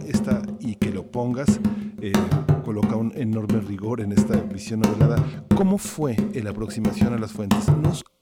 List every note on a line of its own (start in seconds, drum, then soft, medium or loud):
0.14 high conga medium
0.31 high conga medium
0.48 high conga soft
0.65 high conga soft
0.82 high conga medium
0.98 high conga soft
1.15 high conga soft
1.31 high conga soft
1.48 high conga medium
1.65 high conga medium
1.82 high conga soft
1.98 high conga soft
2.14 high conga loud
2.31 high conga soft
2.31 low conga medium
2.49 high conga soft
2.49 low conga medium
2.66 high conga soft
2.83 high conga medium
3.16 high conga soft
3.33 high conga soft
3.49 high conga medium
3.66 high conga soft
3.84 high conga soft
4.01 high conga soft
4.17 high conga medium
4.34 high conga medium
4.51 high conga soft
4.67 high conga soft
4.84 high conga loud
5.01 high conga soft
5.01 low conga medium
5.17 high conga soft
5.17 low conga medium
5.34 high conga soft
5.51 high conga medium
5.85 high conga soft
6.02 high conga soft
6.18 high conga medium
6.35 high conga soft
6.51 high conga soft
6.68 high conga soft
6.85 high conga medium
7.01 high conga medium
7.18 high conga soft
7.35 high conga soft
7.51 high conga loud
7.68 high conga soft
7.68 low conga medium
7.84 high conga soft
7.84 low conga medium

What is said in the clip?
Esta, y que lo pongas, eh, coloca un enorme rigor en esta visión novelada. ¿Cómo fue la aproximación a las fuentes? ¿Nos,